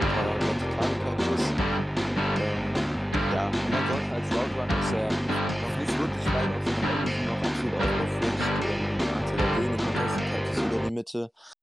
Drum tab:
CC |x-x-----|x-x-x-x-|x-x-x-x-|x-x-x-x-|
SD |--o-o-oo|--o---o-|--o---o-|--o---o-|
BD |o-------|o-------|o-------|o-------|

CC |x-x-x-x-|x-x-x-x-|x-x-x-x-|
SD |--o---o-|--o---o-|--o---o-|
BD |o-------|o-------|o-------|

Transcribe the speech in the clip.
ein paar vertikale Catches. Ähm, ja, und ansonsten als Route Runner ist er noch nicht wirklich weit, auch seine Hände sind noch absolut ausbaufähig, ähm, hatte da wenig Contested Catches über die Mitte.